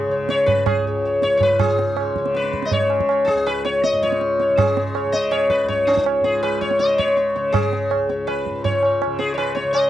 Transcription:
Already playing: tanpura C#2 G#2 C#3
0.09 tanpura C#3, sitar C#5
0.29 sitar C#5, tabla te
0.46 sitar B4, tabla tin, tabla ge
0.66 tanpura C#2, sitar G#4, tabla na, tabla ge
0.87 sitar C#5
1.05 sitar C#5
1.22 tanpura G#2, sitar C#5, tabla te
1.37 sitar C#5, tabla tin, tabla ge
1.43 sitar B4
1.60 tanpura G#2, sitar G#4 C#5, tabla na, tabla ge
1.79 tabla te
1.97 sitar C#5, tabla na
2.16 tanpura C#3, sitar C#5, tabla ke
2.26 tabla te
2.35 sitar B4, tabla te
2.44 tabla te
2.54 tabla ke
2.63 sitar D#5, tabla te
2.71 sitar C#5, tabla tin, tabla ge
2.77 tanpura C#3
2.90 tabla na
3.00 tabla ke
3.09 sitar C#5, tabla na
3.25 sitar G#4 A4, tabla ke
3.34 tanpura C#2, tabla te
3.46 sitar B4, tabla na
3.65 sitar C#5, tabla te
3.83 sitar D#5, tabla te
3.93 tanpura G#2, tabla te
4.03 sitar C#5, tabla ke
4.12 tabla te
4.21 tabla te
4.40 sitar C#5, tabla te
4.49 tanpura C#3
4.57 sitar G#4, tabla na, tabla ge
4.77 sitar C#5, tabla te
4.95 sitar C#5, tabla na
5.06 tanpura C#3
5.12 sitar D#5, tabla te
5.31 sitar C#5, tabla na
5.50 sitar B4, tabla ke
5.64 tanpura C#2
5.68 sitar C#5, tabla tin, tabla ge
5.87 sitar C#4, tabla na
5.97 tabla ke
6.06 sitar C#5, tabla na
6.21 tanpura G#2, sitar G#4, tabla te
6.43 sitar B4, tabla na
6.61 sitar C#5, tabla ke
6.71 tabla te
6.79 tanpura C#3, sitar D#5, tabla te
6.89 tabla te
6.98 sitar C#5, tabla ke
7.08 tabla te
7.17 sitar C#5, tabla te
7.36 tanpura C#3, sitar C#5, tabla te
7.52 sitar G#4, tabla na, tabla ge
7.73 sitar C#5, tabla te
7.91 tanpura C#2, tabla na
8.09 sitar C#5, tabla te
8.27 sitar B4, tabla na
8.46 tanpura G#2, tabla ke
8.64 sitar C#5, tabla tin, tabla ge
8.83 sitar C#5, tabla na
9.02 sitar C#5, tabla na
9.07 tanpura C#3
9.19 sitar G#4, tabla te
9.34 sitar B4 C#5
9.38 tabla na
9.55 sitar C#5, tabla te
9.64 tanpura C#3
9.73 sitar D#5, tabla na

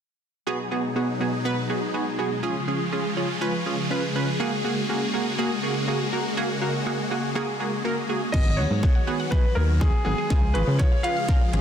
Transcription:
0.47 supersaw synth B2 F#3 G#3 D#4 G#4, analog polysynth B3 F#4 G#4
0.71 analog polysynth B3 F#4 G#4
0.96 analog polysynth B3 F#4 G#4
1.20 analog polysynth B3 F#4 G#4
1.45 analog polysynth B3 F#4 B4
1.69 analog polysynth B3 F#4 G#4
1.94 analog polysynth B3 F#4 G#4
2.18 analog polysynth B3 F#4 G#4
2.43 supersaw synth C#3 F3 F4, analog polysynth C#4 F4 G#4
2.68 analog polysynth C#4 F4 G#4
2.92 analog polysynth C#4 F4 G#4
3.17 analog polysynth C#4 F4 G#4
3.41 analog polysynth C#4 F4 B4
3.66 analog polysynth C#4 F4 G#4
3.90 analog polysynth C#4 F4 B4
4.15 analog polysynth C#4 F4 B4
4.40 analog polysynth A#3 F#4 G#4, supersaw synth A#3 F#4
4.64 analog polysynth A#3 F#4 G#4
4.89 analog polysynth A#3 F#4 G#4
5.14 analog polysynth A#3 F#4 G#4
5.38 analog polysynth A#3 F#4 G#4
5.63 analog polysynth A#3 F#4 G#4
5.88 analog polysynth A#3 F#4 G#4
6.12 analog polysynth A#3 F#4 A#4
6.37 analog polysynth A#3 F#4 G#4
6.62 analog polysynth A#3 F#4 A#4
6.86 analog polysynth A#3 F#4 G#4
7.11 analog polysynth A#3 F#4 G#4
7.35 analog polysynth A#3 F#4 G#4
7.60 analog polysynth A#3 F#4 G#4
7.84 analog polysynth A#3 F#4 A#4
8.09 analog polysynth A#3 F#4 G#4
8.32 analog synth bass G#1, supersaw synth D#3 F#3 G#3 B3 F#4, synth arpeggio sound F#3, analog polysynth B3 F#4 G#4, grand piano D#5, kick, snare, crash
8.46 synth arpeggio sound F#3, grand piano D#5
8.57 analog synth bass D#2, synth arpeggio sound F#3, analog polysynth B3 F#4 G#4, grand piano C#5
8.70 analog synth bass G#2, synth arpeggio sound F#3
8.83 analog polysynth B3 F#4 G#4, synth arpeggio sound G#4, kick, snare
8.95 synth arpeggio sound F#5
9.07 analog polysynth B3 F#4 G#4, synth arpeggio sound F#5
9.20 synth arpeggio sound F#5
9.31 synth arpeggio sound F#3, analog polysynth B3 F#4 G#4, grand piano B4, kick, snare
9.44 synth arpeggio sound F#3
9.55 analog synth bass D#2, synth arpeggio sound F#3, analog polysynth B3 F#4 G#4, grand piano A#4
9.69 synth arpeggio sound F#3
9.80 analog polysynth B3 F#4 G#4, grand piano G#4, synth arpeggio sound G#4, kick, snare
10.05 analog synth bass G#1, synth arpeggio sound F#3, analog polysynth B3 F#4 G#4, grand piano G#4
10.18 synth arpeggio sound G#4
10.30 analog synth bass C#2, supersaw synth C#3 F3 F4 G#4, synth arpeggio sound F3, analog polysynth C#4 F4 G#4, kick, snare, closed hi-hat
10.43 synth arpeggio sound F3
10.54 analog synth bass G#1, synth arpeggio sound F3, analog polysynth C#4 F4 G#4, grand piano B4, closed hi-hat
10.67 analog synth bass C#3, synth arpeggio sound F3
10.79 analog polysynth C#4 F4 G#4, synth arpeggio sound G#4, grand piano C#5, kick, snare, closed hi-hat
10.92 synth arpeggio sound F5
11.03 analog polysynth C#4 F4 B4, grand piano F5, synth arpeggio sound F5, closed hi-hat
11.17 synth arpeggio sound F5
11.28 synth arpeggio sound F3, analog polysynth C#4 F4 A#4, kick, snare, closed hi-hat
11.41 synth arpeggio sound F3
11.53 analog synth bass G#1, synth arpeggio sound F3, analog polysynth C#4 F4 G#4, closed hi-hat

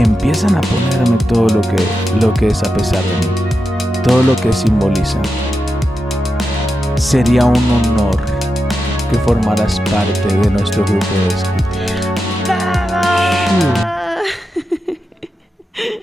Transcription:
Already playing: analog synth pad F4 C#5
0.05 analog synth bass F#2, analog synth pad A#3 F#4, kick, closed hi-hat
0.20 closed hi-hat
0.34 closed hi-hat
0.48 closed hi-hat
0.63 snare, closed hi-hat
0.77 closed hi-hat
0.91 closed hi-hat
1.06 closed hi-hat
1.20 kick, closed hi-hat
1.35 closed hi-hat
1.49 closed hi-hat
1.63 closed hi-hat
1.78 snare, closed hi-hat
1.92 closed hi-hat
2.07 closed hi-hat
2.21 closed hi-hat
2.36 analog synth pad D#5, kick, closed hi-hat
2.50 closed hi-hat
2.65 closed hi-hat
2.79 closed hi-hat
2.93 snare, closed hi-hat
3.08 closed hi-hat
3.22 closed hi-hat
3.37 closed hi-hat
3.51 kick, closed hi-hat
3.66 closed hi-hat
3.80 closed hi-hat
3.94 closed hi-hat
4.09 snare, closed hi-hat
4.23 closed hi-hat
4.38 closed hi-hat
4.52 closed hi-hat
4.67 analog synth bass C#2, analog synth pad G#3 D#4 C#5, kick, closed hi-hat
4.81 closed hi-hat
4.95 closed hi-hat
5.10 closed hi-hat
5.24 snare, closed hi-hat
5.39 closed hi-hat
5.53 closed hi-hat
5.68 closed hi-hat
5.82 kick, closed hi-hat
5.97 closed hi-hat
6.11 closed hi-hat
6.25 closed hi-hat
6.40 snare, closed hi-hat
6.54 closed hi-hat
6.69 closed hi-hat
6.83 closed hi-hat
6.97 kick, closed hi-hat
7.12 closed hi-hat
7.26 closed hi-hat
7.41 closed hi-hat
7.55 snare, closed hi-hat
7.70 closed hi-hat
7.84 closed hi-hat
7.98 closed hi-hat
8.13 kick, closed hi-hat
8.27 closed hi-hat
8.41 closed hi-hat
8.56 closed hi-hat
8.70 snare, closed hi-hat
8.85 closed hi-hat
8.99 closed hi-hat
9.14 closed hi-hat
9.28 analog synth bass F#2, analog synth pad A3 F#4 G#4, kick, closed hi-hat
9.43 closed hi-hat
9.57 closed hi-hat
9.72 closed hi-hat
9.86 snare, closed hi-hat
10.01 closed hi-hat
10.15 closed hi-hat
10.30 closed hi-hat
10.44 kick, closed hi-hat
10.58 closed hi-hat
10.72 closed hi-hat
10.87 closed hi-hat
11.01 snare, closed hi-hat
11.16 closed hi-hat
11.30 closed hi-hat
11.45 closed hi-hat
11.59 analog synth pad A4, kick, closed hi-hat
11.73 closed hi-hat
11.88 closed hi-hat
12.02 closed hi-hat
12.17 snare, closed hi-hat
12.31 closed hi-hat
12.45 closed hi-hat
12.60 closed hi-hat
12.74 kick, closed hi-hat
12.89 closed hi-hat
13.03 snare, closed hi-hat
13.18 closed hi-hat
13.32 snare, closed hi-hat
13.47 snare, closed hi-hat
13.61 closed hi-hat
13.75 snare, closed hi-hat

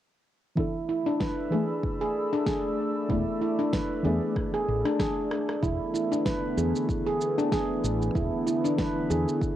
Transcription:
0.55 synth stab E3 B3 D4 A4, ambient pad A3 D5 B5 E6, handpan E4, kick
0.89 handpan E4
1.06 handpan D4
1.20 handpan B4, kick, snare
1.50 synth stab E3 B3 D4, handpan G#4
1.54 synth stab A3
1.83 kick
2.01 handpan G#4
2.33 handpan D4
2.47 handpan G#4, kick, snare
3.08 fretless electric bass E1, synth stab E3 B3 D4, handpan E4, kick
3.12 synth stab A3
3.42 handpan E4
3.59 handpan D4
3.73 handpan B4, kick, snare
4.03 fretless electric bass E2, synth stab E3 A3 B3 D4, handpan G#4
4.36 kick, cross-stick
4.54 handpan G#4, cross-stick
4.68 fretless electric bass A1
4.85 handpan D4, cross-stick
4.99 handpan G#4, kick, cross-stick, snare
5.31 cross-stick
5.49 cross-stick
5.63 fretless electric bass E1, ambient pad D3 E3 A3 B3 E4, handpan E4, kick, shaker
5.94 handpan E4, shaker
6.12 handpan D4, shaker
6.26 handpan B4, kick, snare, shaker
6.58 fretless electric bass E2, handpan G#4, shaker
6.76 shaker
6.89 kick, shaker
7.07 handpan G#4
7.21 shaker
7.38 handpan D4, shaker
7.52 handpan G#4, kick, snare, shaker
7.84 fretless electric bass A1, shaker
8.02 shaker
8.15 fretless electric bass E1, handpan E4, kick, shaker
8.47 handpan E4, shaker
8.64 handpan D4, shaker
8.78 handpan B4, kick, snare, shaker
9.10 fretless electric bass E2, handpan G#4, shaker
9.29 shaker
9.41 kick, shaker

